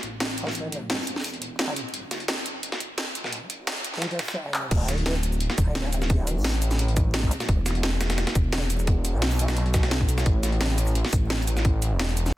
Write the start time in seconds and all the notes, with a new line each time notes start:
0.03 A1, closed hi-hat
0.20 snare, closed hi-hat
0.38 closed hi-hat
0.47 snare
0.55 closed hi-hat
0.72 closed hi-hat
0.81 E1
0.90 snare, closed hi-hat
0.99 closed hi-hat
1.07 closed hi-hat
1.16 snare
1.24 closed hi-hat
1.34 closed hi-hat
1.42 closed hi-hat
1.59 snare, closed hi-hat
1.76 closed hi-hat
1.94 F#1, closed hi-hat
2.11 snare, closed hi-hat
2.20 closed hi-hat
2.28 snare, closed hi-hat
2.46 closed hi-hat
2.63 closed hi-hat
2.72 snare
2.80 F#1, closed hi-hat
2.98 snare, closed hi-hat
3.07 closed hi-hat
3.15 closed hi-hat
3.24 snare
3.32 closed hi-hat
3.50 closed hi-hat
3.59 C#2
3.67 snare, closed hi-hat
3.76 closed hi-hat
3.84 closed hi-hat
3.94 snare
4.02 snare, closed hi-hat
4.11 closed hi-hat
4.19 snare, closed hi-hat
4.28 snare, closed hi-hat
4.54 clap
4.71 D1, kick, closed hi-hat, crash
4.89 snare, closed hi-hat, shaker
4.98 closed hi-hat
5.06 snare, closed hi-hat
5.23 closed hi-hat, shaker
5.32 shaker
5.40 closed hi-hat
5.50 snare
5.58 D1, kick, closed hi-hat, shaker
5.75 snare, closed hi-hat
5.93 closed hi-hat, shaker
6.02 snare, shaker
6.10 kick, closed hi-hat
6.27 closed hi-hat, shaker
6.36 A1
6.44 snare, closed hi-hat
6.54 closed hi-hat
6.62 closed hi-hat, shaker
6.71 snare, shaker
6.79 closed hi-hat
6.88 closed hi-hat
6.97 kick, closed hi-hat, shaker
7.14 snare, closed hi-hat
7.23 kick
7.31 closed hi-hat, shaker
7.40 snare, shaker
7.49 E1, kick, closed hi-hat
7.66 snare, closed hi-hat, shaker
7.75 closed hi-hat
7.83 snare, closed hi-hat
8.01 snare, closed hi-hat, shaker
8.10 snare, closed hi-hat, shaker
8.18 snare, closed hi-hat
8.27 snare, closed hi-hat
8.35 E1, kick, closed hi-hat, shaker
8.53 snare, closed hi-hat
8.70 closed hi-hat, shaker
8.79 shaker
8.87 kick, closed hi-hat
9.05 closed hi-hat, shaker
9.14 B1
9.22 snare, closed hi-hat
9.31 closed hi-hat, shaker
9.39 closed hi-hat, shaker
9.48 snare, closed hi-hat, shaker
9.57 closed hi-hat
9.66 closed hi-hat
9.74 kick, snare, closed hi-hat, shaker
9.83 snare, closed hi-hat
9.91 snare, closed hi-hat
10.01 A1, kick
10.09 B1, closed hi-hat, shaker
10.18 snare, shaker
10.26 A1, kick, closed hi-hat
10.43 snare, closed hi-hat, shaker
10.52 closed hi-hat
10.61 snare, closed hi-hat
10.78 closed hi-hat, shaker
10.87 shaker
10.95 closed hi-hat
11.05 snare
11.13 A1, kick, closed hi-hat, shaker
11.30 snare, closed hi-hat
11.47 closed hi-hat, shaker
11.57 snare, shaker
11.65 kick, closed hi-hat
11.82 closed hi-hat, shaker
11.91 E1
11.99 snare, closed hi-hat
12.09 closed hi-hat
12.17 closed hi-hat, shaker
12.26 snare, shaker